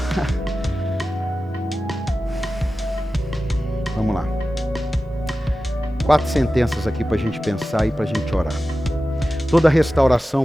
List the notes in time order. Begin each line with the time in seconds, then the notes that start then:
Already playing: B1 B2 C#3 G#3 B3 D#4 G#4 C#5 D#5 F#5 B5
0.11 snare
0.27 F#1 B2 F#3 G#3 C#4 E4 E5, kick, closed hi-hat
0.31 G#4 A#4
0.39 B4
0.47 cross-stick
0.64 F#2, kick, closed hi-hat
1.00 F#5, cross-stick, closed hi-hat
1.72 G#5, closed hi-hat
1.90 cross-stick
2.07 F#1 E5, kick, closed hi-hat
2.43 cross-stick, closed hi-hat
2.61 F#1, kick
2.79 E5, closed hi-hat
3.12 A1 A2 C#3 E3 G3 B3 F#4 C#5 F#5, kick, closed hi-hat
3.17 G4 B4
3.33 cross-stick
3.50 A1, kick, closed hi-hat
3.86 cross-stick, closed hi-hat
4.22 A1
4.57 closed hi-hat
4.75 cross-stick
4.93 A1, kick, closed hi-hat
5.29 C#5, cross-stick, closed hi-hat
5.47 A1, kick
5.65 A1 D5, closed hi-hat
5.98 D2 D3 E3 D4 E4 F#4 E5, kick, closed hi-hat
6.04 B4
6.19 cross-stick
6.36 D2, kick, closed hi-hat
6.72 F#5, cross-stick, closed hi-hat
7.08 E5
7.44 D5, closed hi-hat
7.62 cross-stick
7.79 D3, kick, closed hi-hat
8.14 C#2 D3 D4 E4 F#4 B4, cross-stick, closed hi-hat
8.33 D2, kick
8.50 E5, open hi-hat
8.69 C#2
8.84 C#2 C#3 B3 C#4 E4, kick, closed hi-hat
8.89 G#4 B4
9.22 C#2, kick, closed hi-hat
9.31 closed hi-hat
9.40 closed hi-hat
9.48 closed hi-hat
9.57 cross-stick, closed hi-hat
9.94 C#2